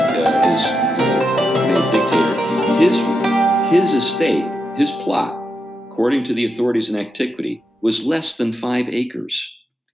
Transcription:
0.08 steel-string acoustic guitar E3 A3 C4 E4, mandolin F5, five-string banjo F5
0.26 steel-string acoustic guitar E3 A3 C4 E4, mandolin G5, five-string banjo G5
0.34 steel-string acoustic guitar A3 C4 E4
0.43 steel-string acoustic guitar A2 E3 A3 C4 E4, mandolin A5, five-string banjo A5
0.63 steel-string acoustic guitar E3 A3 C4 E4, mandolin G5, five-string banjo G5
0.81 steel-string acoustic guitar E3 A3 C4 E4
0.90 steel-string acoustic guitar A3 C4 E4
0.99 steel-string acoustic guitar C3 E3 G3 C4 G4, mandolin A#4, five-string banjo A#4
1.19 steel-string acoustic guitar E3 G3 C4 G4, five-string banjo C5, mandolin C5
1.37 steel-string acoustic guitar E3 G3 C4 G4, mandolin D5, five-string banjo D5
1.46 steel-string acoustic guitar G3 C4 G4
1.55 steel-string acoustic guitar C3 E3 G3 C4 G4, mandolin E5, five-string banjo E5
1.75 steel-string acoustic guitar E3 G3 C4 G4, five-string banjo D5, mandolin D5
1.92 steel-string acoustic guitar E3 G3 C4 G4, five-string banjo C5, mandolin C5
2.01 steel-string acoustic guitar G3 C4 G4
2.10 steel-string acoustic guitar G3 A#3 D4 G4, five-string banjo A#4, mandolin A#4
2.31 steel-string acoustic guitar G3 A#3 D4 G4, mandolin C5
2.38 five-string banjo A#4, mandolin A#4
2.48 steel-string acoustic guitar G3 A#3 D4 G4
2.57 steel-string acoustic guitar A#3 D4 G4, mandolin A4
2.62 steel-string acoustic guitar G3, five-string banjo A#4, mandolin A#4
2.67 steel-string acoustic guitar A#3 D4 G4
2.87 steel-string acoustic guitar G3 A#3 D4 G4
3.05 steel-string acoustic guitar G3 A#3 D4 G4
3.14 steel-string acoustic guitar A#3 D4 G4
3.20 steel-string acoustic guitar G3
3.24 steel-string acoustic guitar A#3, mandolin G4, five-string banjo G4
3.28 steel-string acoustic guitar D4 G4

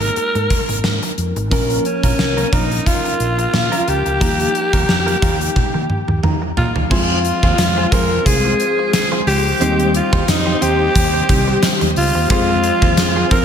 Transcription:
Already playing: fm electric piano G#3 A#3 D#4 A#4, alto saxophone A#4
0.02 muted clean electric guitar stroke, closed hi-hat
0.16 muted clean electric guitar stroke, muted fretless electric bass stroke, closed hi-hat
0.35 fretless electric bass G#2, muted clean electric guitar stroke, closed hi-hat
0.50 kick, closed hi-hat
0.69 fretless electric bass G#1, muted clean electric guitar stroke, closed hi-hat
0.84 fretless electric bass G#2, muted clean electric guitar stroke, snare
1.03 muted clean electric guitar stroke, closed hi-hat
1.18 fretless electric bass F2, closed hi-hat
1.36 fretless electric bass G#1, muted clean electric guitar stroke, closed hi-hat
1.50 fretless electric bass A#1, fm electric piano F3 A#3 C#4 A#4, clean electric guitar A#3 C#4 F4 A#4, kick, closed hi-hat
1.70 closed hi-hat
1.85 alto saxophone C#4, muted clean electric guitar stroke, closed hi-hat
2.03 fretless electric bass A#1, clean electric guitar A#3 C#4 F4 A#4, kick, closed hi-hat
2.18 fretless electric bass C2, muted clean electric guitar stroke, snare
2.37 clean electric guitar A#3 C#4 F4 A#4, closed hi-hat
2.52 fretless electric bass A#1, clean electric guitar A#3 C#4 F4 A#4, alto saxophone D#4, kick, closed hi-hat
2.71 muted clean electric guitar stroke, closed hi-hat
2.86 alto saxophone F4, muted clean electric guitar stroke, kick, closed hi-hat
3.05 muted clean electric guitar stroke, closed hi-hat
3.20 fretless electric bass A#1, closed hi-hat
3.38 muted clean electric guitar stroke, closed hi-hat
3.54 fretless electric bass A#2, muted clean electric guitar stroke, snare
3.72 clean electric guitar A#3 C#4 F4 A#4, closed hi-hat
3.87 fretless electric bass C#2, alto saxophone G4, muted clean electric guitar stroke, closed hi-hat
4.06 fretless electric bass C#2, muted clean electric guitar stroke, closed hi-hat
4.20 fretless electric bass D#2, fm electric piano F3 A#3 D#4 G4, clean electric guitar G3 A#3 F4 A#4, kick, closed hi-hat
4.40 closed hi-hat
4.54 muted clean electric guitar stroke, closed hi-hat
4.73 fretless electric bass D#2, clean electric guitar G3 A#3 F4 A#4, kick, closed hi-hat
4.88 fretless electric bass F2, muted clean electric guitar stroke, snare
5.06 clean electric guitar G3 A#3 F4 A#4, closed hi-hat
5.22 fretless electric bass D#2, clean electric guitar G3 A#3 F4 A#4, kick, closed hi-hat
5.40 muted clean electric guitar stroke, closed hi-hat
5.56 muted clean electric guitar stroke, muted fretless electric bass stroke, kick, high tom
5.74 fretless electric bass D#3, muted clean electric guitar stroke
5.90 mid tom
6.08 fretless electric bass D#2, muted clean electric guitar stroke, mid tom
6.23 fretless electric bass D#3, fm electric piano A#5, muted clean electric guitar stroke, mid tom
6.42 muted clean electric guitar stroke
6.57 fretless electric bass A#2, alto saxophone F4, fm electric piano F5, floor tom
6.75 fretless electric bass D#2, muted clean electric guitar stroke, floor tom
6.89 fretless electric bass F2, fm electric piano F3 G#3 C4 F4, string machine G#3 C5 F5 C6, clean electric guitar C4 F4 G#4 C5, alto saxophone F4, kick, crash
7.25 muted clean electric guitar stroke, closed hi-hat
7.43 fretless electric bass D#2, clean electric guitar C4 F4 G#4 C5, kick
7.58 fretless electric bass F2, snare, closed hi-hat
7.77 clean electric guitar C4 F4 G#4 C5
7.92 fretless electric bass F2, clean electric guitar C4 F4 G#4 C5, alto saxophone A#4, kick, closed hi-hat
8.26 fretless electric bass C2, alto saxophone G#4, muted clean electric guitar stroke, kick, closed hi-hat
8.45 muted clean electric guitar stroke
8.60 closed hi-hat
8.79 muted clean electric guitar stroke
8.93 alto saxophone G#4, muted clean electric guitar stroke, snare, closed hi-hat
9.12 clean electric guitar C4 F4 G#4 C5
9.27 fretless electric bass C#2, alto saxophone G4, muted clean electric guitar stroke, open hi-hat
9.45 muted clean electric guitar stroke
9.59 fretless electric bass D#2, fm electric piano D#3 G3 C4 G4, clean electric guitar C4 D#4 G4 C5, string machine G4 C5 D#5 C6, closed hi-hat
9.80 closed hi-hat
9.94 alto saxophone F4, muted clean electric guitar stroke, closed hi-hat
10.12 fretless electric bass D#2, clean electric guitar C4 D#4 G4 C5, kick
10.28 fretless electric bass F2, alto saxophone D#4, muted clean electric guitar stroke, snare, closed hi-hat, tambourine
10.46 clean electric guitar C4 D#4 G4 C5
10.61 fretless electric bass D#2, clean electric guitar C4 D#4 G4 C5, alto saxophone G4, closed hi-hat
10.80 muted clean electric guitar stroke
10.95 fretless electric bass D#2, muted clean electric guitar stroke, kick, closed hi-hat
11.14 muted clean electric guitar stroke
11.28 fretless electric bass C2, fm electric piano D#3 G3 C4 G4, kick, closed hi-hat
11.48 muted clean electric guitar stroke
11.62 muted clean electric guitar stroke, snare, closed hi-hat, tambourine
11.81 fretless electric bass D#2, muted clean electric guitar stroke, closed hi-hat
11.96 fretless electric bass C#2, alto saxophone F4, open hi-hat
12.15 fretless electric bass D#2, muted clean electric guitar stroke
12.29 fretless electric bass F2, fm electric piano F3 G#3 C4 G#4, clean electric guitar C4 F4 G#4 C5, alto saxophone F4, string machine G#4 F5 C6, kick, closed hi-hat
12.64 muted clean electric guitar stroke, closed hi-hat
12.82 fretless electric bass D#2, clean electric guitar C4 F4 G#4 C5, kick
12.97 fretless electric bass F2, muted clean electric guitar stroke, snare, closed hi-hat, tambourine
13.16 clean electric guitar C4 F4 G#4 C5
13.31 fretless electric bass F2, clean electric guitar C4 F4 G#4 C5, alto saxophone A#4, kick, closed hi-hat

